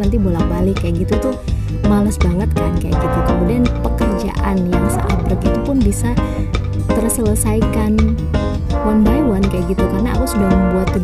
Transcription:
0.03 G#1, kick, closed hi-hat
0.25 G#2 D#3
0.39 G#3 C4 D#4 G#4 C5 D#5, kick, closed hi-hat
0.60 G1 G#2 D#3
0.75 G1, kick, cross-stick, closed hi-hat
0.95 G#2 D#3, closed hi-hat
1.12 G#3 C4 D#4 G#4 C5 D#5, kick, closed hi-hat
1.32 closed hi-hat
1.48 G#1, kick, closed hi-hat
1.68 G#2 D#3, closed hi-hat
1.83 C2 G#3 C4 D#4 G#4 C5 D#5, kick, closed hi-hat
2.05 G#2 D#3
2.20 D#2, kick, cross-stick, closed hi-hat
2.41 G#2 D#3, closed hi-hat
2.56 F1 G#3 C4 D#4 G#4 C5 D#5, kick, closed hi-hat
2.77 G#2 D#3, closed hi-hat
2.92 A#1 D3 F3 C4, kick, closed hi-hat
3.13 A#2
3.28 F3 A#3 D4 F4 A#4 D5, kick, closed hi-hat
3.48 D2 A#2 F3 A#3 D4
3.64 A#1, kick, cross-stick, closed hi-hat
3.84 A#2, closed hi-hat
4.00 F3 G#3 A#3 C4 D4 F4 A#4 D5, kick, closed hi-hat
4.21 A#4 D5, closed hi-hat
4.36 F3 A#3 D4, kick, closed hi-hat
4.57 A#2, closed hi-hat
4.72 C2 F3 A#3 D4 F4 A#4 D5, kick, closed hi-hat
4.92 A#2
5.09 A#1, kick, cross-stick, closed hi-hat
5.29 A#2, closed hi-hat
5.45 F3 A#3 D4 F4 A#4 D5, kick, closed hi-hat
5.65 A#2, closed hi-hat
5.81 G#1, kick, closed hi-hat
6.02 G#2 D#3
6.17 G#3 C4 D#4 G#4 C5, kick, closed hi-hat
6.37 G1 G#2 D#3
6.53 G1, kick, cross-stick, closed hi-hat
6.73 G#2 D#3, closed hi-hat
6.89 G#3 C4 D#4 G#4 C5, kick, closed hi-hat
7.10 G#4 C5, closed hi-hat
7.26 G#1, kick, closed hi-hat
7.46 G#2 D#3, closed hi-hat
7.61 C2 G#3 C4 D#4 G#4 C5, kick, closed hi-hat
7.83 G#2 D#3
7.98 D#2, kick, cross-stick, closed hi-hat
8.18 G#2 D#3, closed hi-hat
8.34 F1 G#3 C4 D#4 G#4 C5, kick, open hi-hat
8.54 G#2 D#3, closed hi-hat
8.70 F3 A#3 D4, kick, closed hi-hat
9.05 A#1 A#3 D4 F4 A#4 D5, kick, closed hi-hat
9.41 C2 A#3 D4 F4, kick, cross-stick, closed hi-hat
9.62 closed hi-hat
9.78 A#1 A#3 C4 D4 D#4 F4 G4 A#4 D5, kick, closed hi-hat
9.99 closed hi-hat
10.14 A#3 D4 F4, kick, closed hi-hat
10.35 closed hi-hat
10.50 A#3 D4 F4 A#4 D5, kick, closed hi-hat
10.86 G1 F3 A#3 D4, kick, cross-stick, closed hi-hat

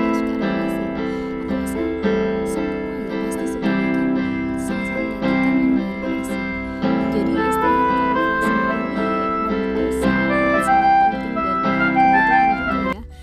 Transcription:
Already playing: A1 A3 C4 E4 B4
0.41 A2 E3 G3 C4 E4 A4
0.95 G3 C4 E4 A4
1.48 G3 C4 E4 A4
1.75 G3 C4 E4 A4
2.02 A2 E3 G3 C4 E4 A4
2.55 G3 C4 E4 A4
3.09 G3 C4 E4 A4
3.35 G3 C4 E4 A4
3.62 C2 C3 E3 G3 C4 E4 C5
4.15 G3 C4 E4 C5
4.68 G3 C4 E4 C5
4.95 G3 C4 E4 C5
5.22 C2 C3 E3 G3 C4 E4 C5
5.76 G3 C4 E4 C5
6.02 G3 C4 E4 C5
6.28 G3 C4 E4 C5
6.82 A1 A2 E3 G3 C4 E4 A4
7.34 G3 C4 E4 A4
7.62 G3 C4 E4 A4 B4
7.88 G3 C4 E4 A4
8.15 G3 C4 E4 A4 C5
8.42 A1 A2 E3 G3 C4 E4 A4
8.69 E5
8.95 G3 C4 E4 A4
9.49 G3 C4 E4 A4
9.75 G3 C4 E4 A4
10.01 C2 C3 E3 G3 C4 E4 C5
10.29 D5
10.53 G3 E5
10.57 C4 E4 C5
10.67 G5
10.81 G5
11.11 G3 C4 E4 C5
11.36 E5
11.63 C2 C3 E3 G3 C4 E4 C5
11.79 F5
11.96 G5
12.13 G3 C4 A5
12.18 E4 C5
12.30 G5
12.49 F5
12.67 G3 C4 E5
12.72 E4 C5
12.85 C5

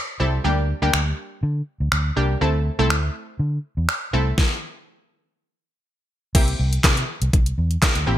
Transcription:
0.20 C2 G3 C4 E4 A4
0.44 D2 G3 A#3 D4 G4
0.82 D2 G3 A#3 D4 G4
0.94 D2, finger snap
1.43 D3
1.80 D2
1.92 D2, finger snap
2.16 C2 G3 A#3 D4 G4
2.41 D2 A3 C4 E4 A4
2.79 C2 A3 C4 E4 A4
2.90 D2, finger snap
3.39 D3
3.77 E2
3.89 finger snap
4.13 C2 A3 C4 E4 A4
4.38 kick, snare
6.35 C2 A#3 C4 E4 G4, kick, closed hi-hat, crash
6.48 closed hi-hat
6.59 C2
6.73 closed hi-hat
6.84 C3, kick, snare, clap, closed hi-hat
6.97 closed hi-hat
7.22 C2, closed hi-hat
7.33 kick, closed hi-hat
7.46 closed hi-hat
7.58 E2
7.71 closed hi-hat
7.82 kick, snare, clap, closed hi-hat
7.95 D2, closed hi-hat
8.07 A1 A#3 C4 E4 G4

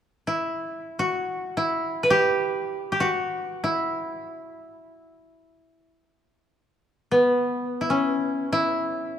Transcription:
0.27 E4
0.99 F#4
1.57 E4
2.03 B4
2.10 G4
2.92 G4
3.00 F#4
3.64 E4
7.12 B3
7.81 E4
7.90 C#4
8.53 E4

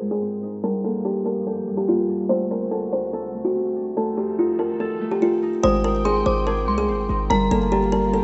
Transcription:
Already playing: G#2 G#3 C4 D#4 G#4 C5
0.01 G#3
0.11 G#4
0.22 C4
0.43 D#4
0.63 G2 F3 G3 A#3 A#4
0.84 A#3 A4
1.05 D4 G4
1.26 A#4
1.47 G4 A4
1.68 G3
1.77 G4
1.88 A#3 F4
2.09 D4
2.29 D2 C3 A3 F#4 C5
2.51 C4 A#4
2.71 D4 A4
2.93 C5
3.13 A4
3.34 A3
3.45 F#4
3.55 C4
3.76 D4
3.97 F2 D#3 A3 A4
4.17 C4 G4
4.38 D#4 F4
4.59 A#4
4.80 A4
5.01 A3
5.11 G4
5.22 C4 F4
5.43 D#4
5.63 G#1 G#3 C4 C5 G5 D#6
5.84 C4 A#4
6.05 D#4 G#4 C6
6.26 G#1 C5 D6
6.47 G#4 A#4
6.68 C2 G#3 C6
6.78 G#4
6.88 G#1 C4
7.09 G#1 D#4
7.30 G1 G3 A#3 F4 A#4 A#5
7.51 G1 A#3 A4
7.72 D4 G4
7.92 A#4
8.13 G4 A4

